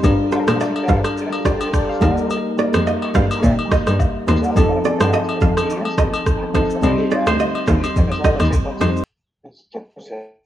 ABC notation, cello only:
X:1
M:4/4
L:1/16
Q:"Swing 16ths" 1/4=106
K:Eblyd
V:1 name="Cello" clef=bass
G,,3 B,,2 z G,,3 z4 z E,,2- | E,,2 z F,,2 z G,,2 B,,3 G,, z2 E,,2 | F,,3 G,,2 z F,,3 z6 z | C,,3 D,,2 z E,,2 F,,3 E,, z2 F,,2 |]